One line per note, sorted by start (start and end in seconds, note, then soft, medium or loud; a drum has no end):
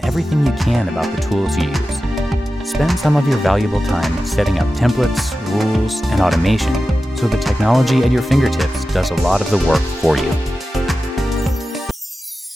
0.03 0.31 F2 loud
0.03 0.15 F3 medium
0.03 0.60 A3 medium
0.03 0.60 F4 medium
0.03 0.13 F4 medium
0.03 4.56 G4 medium
0.03 0.61 G4 medium
0.03 2.01 F5 medium
0.03 2.01 A5 medium
0.03 kick loud
0.03 crash medium
0.17 closed hi-hat medium
0.32 0.44 G4 medium
0.32 muted clean electric guitar stroke soft
0.46 0.56 C2 loud
0.46 0.56 D4 medium
0.46 0.58 F5 medium
0.46 closed hi-hat medium
0.60 0.79 F2 loud
0.60 0.72 A5 medium
0.60 kick loud
0.60 clap loud
0.75 0.85 C4 medium
0.75 0.86 G6 medium
0.75 closed hi-hat medium
0.89 1.01 F3 medium
0.89 1.08 A3 medium
0.89 1.08 F4 medium
0.89 1.08 G4 medium
0.89 muted clean electric guitar stroke soft
1.03 1.15 A3 medium
1.03 1.13 C4 medium
1.03 clap medium
1.03 closed hi-hat medium
1.18 1.94 A3 medium
1.18 1.27 D4 medium
1.18 1.94 F4 medium
1.18 1.29 G4 medium
1.18 1.94 G4 medium
1.18 kick loud
1.32 closed hi-hat medium
1.46 1.65 D2 medium
1.46 1.58 A5 medium
1.46 muted clean electric guitar stroke soft
1.60 1.70 C4 medium
1.60 closed hi-hat medium
1.75 kick loud
1.75 clap loud
1.89 1.99 C2 medium
1.89 2.01 A3 medium
1.89 1.99 D4 medium
1.89 closed hi-hat soft
2.03 2.13 G1 loud
2.03 2.95 A#3 medium
2.03 2.95 D4 medium
2.03 2.15 G4 medium
2.03 2.95 G4 loud
2.03 6.57 D5 medium
2.03 4.58 A#5 medium
2.03 muted clean electric guitar stroke soft
2.17 2.27 F1 medium
2.17 2.27 D4 medium
2.17 2.29 D5 medium
2.17 closed hi-hat medium
2.32 2.60 G1 loud
2.32 2.43 D3 medium
2.32 2.42 G4 medium
2.32 kick loud
2.46 closed hi-hat medium
2.60 2.72 G4 medium
2.60 muted clean electric guitar stroke soft
2.75 2.84 F1 medium
2.75 2.84 D4 medium
2.75 2.86 D5 medium
2.75 closed hi-hat medium
2.89 3.08 A#1 medium
2.89 3.01 A#5 medium
2.89 kick loud
2.89 clap loud
3.03 3.13 C4 medium
3.03 3.15 G6 medium
3.03 closed hi-hat medium
3.17 3.29 D3 medium
3.17 3.46 A#3 medium
3.17 3.46 D4 medium
3.17 3.46 G4 medium
3.17 muted clean electric guitar stroke soft
3.32 3.44 A#3 medium
3.32 3.42 C4 medium
3.32 clap medium
3.32 closed hi-hat medium
3.46 3.56 D4 medium
3.46 3.58 G4 loud
3.46 kick loud
3.60 4.27 A#3 medium
3.60 4.27 D4 medium
3.60 4.27 G4 medium
3.60 closed hi-hat medium
3.75 3.93 G1 medium
3.75 3.86 A#5 medium
3.75 muted clean electric guitar stroke soft
3.89 3.99 C4 medium
3.89 closed hi-hat medium
4.03 kick loud
4.03 clap loud
4.17 4.27 F1 medium
4.17 4.29 A#3 medium
4.17 4.27 D4 medium
4.17 closed hi-hat soft
4.32 4.41 A#1 loud
4.32 4.44 G4 medium
4.32 muted clean electric guitar stroke soft
4.46 4.62 C2 medium
4.46 4.56 D4 medium
4.46 4.58 D5 medium
4.46 closed hi-hat medium
4.60 4.89 D2 loud
4.60 4.72 D3 loud
4.60 5.17 A3 medium
4.60 4.70 D4 medium
4.60 5.18 D4 medium
4.60 6.58 F4 medium
4.60 5.18 F4 loud
4.60 6.59 A5 medium
4.60 kick loud
4.75 closed hi-hat medium
4.89 5.01 F4 medium
4.89 muted clean electric guitar stroke soft
4.89 open hi-hat medium
5.03 5.13 A1 medium
5.03 5.13 D4 medium
5.03 5.15 D5 medium
5.03 closed hi-hat medium
5.18 5.36 D2 medium
5.18 5.29 A5 medium
5.18 kick loud
5.18 clap loud
5.32 5.42 C4 medium
5.32 5.44 F6 medium
5.32 closed hi-hat medium
5.46 5.58 D3 medium
5.46 5.65 A3 medium
5.46 5.65 D4 medium
5.46 5.65 F4 medium
5.46 muted clean electric guitar stroke soft
5.46 open hi-hat medium
5.60 5.72 A3 medium
5.60 5.70 C4 medium
5.60 clap medium
5.60 closed hi-hat medium
5.75 6.51 A3 medium
5.75 5.84 D4 medium
5.75 6.51 D4 medium
5.75 5.86 F4 loud
5.75 6.51 F4 loud
5.75 kick loud
5.89 closed hi-hat medium
6.03 6.22 C2 loud
6.03 6.15 A5 medium
6.03 muted clean electric guitar stroke soft
6.03 open hi-hat medium
6.18 6.27 C4 medium
6.18 closed hi-hat medium
6.32 kick loud
6.32 clap loud
6.46 6.55 A1 loud
6.46 6.58 A3 medium
6.46 6.56 D4 medium
6.46 closed hi-hat soft
6.60 6.70 C2 loud
6.60 7.52 C4 medium
6.60 7.52 D#4 medium
6.60 9.15 G4 medium
6.60 6.72 G4 medium
6.60 7.52 G4 loud
6.60 9.15 D#5 medium
6.60 9.15 C6 medium
6.60 muted clean electric guitar stroke soft
6.60 open hi-hat medium
6.75 6.84 A#1 medium
6.75 6.84 D4 medium
6.75 6.86 D#5 medium
6.75 closed hi-hat medium
6.89 7.17 C2 loud
6.89 7.01 D#3 medium
6.89 6.99 C4 medium
6.89 kick loud
7.03 closed hi-hat medium
7.18 7.29 G4 medium
7.18 muted clean electric guitar stroke soft
7.18 open hi-hat medium
7.32 7.41 G1 loud
7.32 7.42 D4 medium
7.32 7.44 D#5 medium
7.32 closed hi-hat medium
7.46 7.65 C2 medium
7.46 7.58 C6 medium
7.46 kick loud
7.46 clap loud
7.60 7.70 C4 medium
7.60 7.72 G6 medium
7.60 closed hi-hat medium
7.75 7.86 D#3 medium
7.75 8.03 C4 medium
7.75 8.03 D#4 medium
7.75 8.04 A#4 medium
7.75 muted clean electric guitar stroke soft
7.75 open hi-hat medium
7.89 8.01 C4 medium
7.89 7.99 C4 medium
7.89 clap medium
7.89 closed hi-hat medium
8.03 8.22 C3 loud
8.03 8.13 D4 medium
8.03 8.15 G4 loud
8.03 kick loud
8.17 8.84 C4 medium
8.17 8.84 D#4 medium
8.17 8.84 G4 loud
8.17 closed hi-hat medium
8.32 8.60 D#2 loud
8.32 8.44 C6 medium
8.32 muted clean electric guitar stroke soft
8.32 open hi-hat medium
8.46 8.56 C4 medium
8.46 closed hi-hat medium
8.60 kick loud
8.60 clap loud
8.75 8.84 C2 medium
8.75 8.86 C4 medium
8.75 8.85 D4 medium
8.75 closed hi-hat soft
8.89 9.08 G1 medium
8.89 9.01 G4 medium
8.89 muted clean electric guitar stroke soft
8.89 open hi-hat medium
9.03 9.13 D4 medium
9.03 9.15 D#5 medium
9.03 closed hi-hat medium
9.17 9.36 F1 loud
9.17 9.46 C4 medium
9.17 9.27 C4 medium
9.17 9.46 F4 medium
9.17 11.91 G4 medium
9.17 9.46 G4 medium
9.17 9.46 A4 loud
9.17 11.16 F5 medium
9.17 11.16 A5 medium
9.17 kick loud
9.17 crash loud
9.17 downlifter medium
9.17 shaker medium
9.32 closed hi-hat medium
9.32 shaker medium
9.46 9.56 D4 medium
9.46 open hi-hat medium
9.46 shaker medium
9.60 9.70 F1 medium
9.60 9.98 C4 medium
9.60 9.99 F4 medium
9.60 9.99 G4 medium
9.60 9.99 A4 loud
9.60 muted clean electric guitar stroke soft
9.60 closed hi-hat medium
9.60 shaker medium
9.75 9.94 G1 loud
9.75 9.85 C4 medium
9.75 kick loud
9.75 clap loud
9.75 shaker medium
9.89 closed hi-hat medium
9.89 shaker medium
9.89 shaker soft
10.03 muted clean electric guitar stroke soft
10.03 open hi-hat medium
10.03 shaker medium
10.18 10.56 C4 medium
10.18 10.27 D4 medium
10.18 10.56 F4 medium
10.18 10.56 G4 medium
10.18 10.56 A4 loud
10.18 clap medium
10.18 closed hi-hat medium
10.18 shaker medium
10.31 10.42 D4 medium
10.31 kick loud
10.31 shaker medium
10.46 10.56 F1 medium
10.46 closed hi-hat medium
10.46 shaker medium
10.46 shaker soft
10.61 muted clean electric guitar stroke soft
10.61 open hi-hat medium
10.61 shaker medium
10.61 shaker soft
10.75 10.84 F1 medium
10.75 10.94 C4 medium
10.75 10.85 C4 medium
10.75 10.94 F4 medium
10.75 10.94 G4 medium
10.75 10.94 A4 loud
10.75 closed hi-hat medium
10.75 shaker medium
10.89 11.08 A1 medium
10.89 kick loud
10.89 clap loud
10.89 shaker medium
11.03 11.18 C4 medium
11.03 11.18 F4 medium
11.03 11.17 G4 medium
11.03 11.18 A4 medium
11.03 closed hi-hat soft
11.03 shaker soft
11.03 shaker medium
11.18 11.55 G1 loud
11.18 11.75 A#3 medium
11.18 11.27 A#3 medium
11.18 11.75 D4 medium
11.18 11.75 G4 medium
11.18 11.75 A#4 loud
11.18 11.91 D5 medium
11.18 11.91 A#5 medium
11.18 open hi-hat medium
11.18 shaker medium
11.32 closed hi-hat medium
11.32 shaker medium
11.46 11.56 C4 medium
11.46 kick loud
11.46 shaker medium
11.61 closed hi-hat medium
11.61 shaker medium
11.75 11.85 D4 medium
11.75 open hi-hat medium
11.75 shaker medium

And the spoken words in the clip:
everything you can about the tools you use. Spend some of your valuable time setting up templates, rules, and automation so the technology at your fingertips does a lot of the work for you.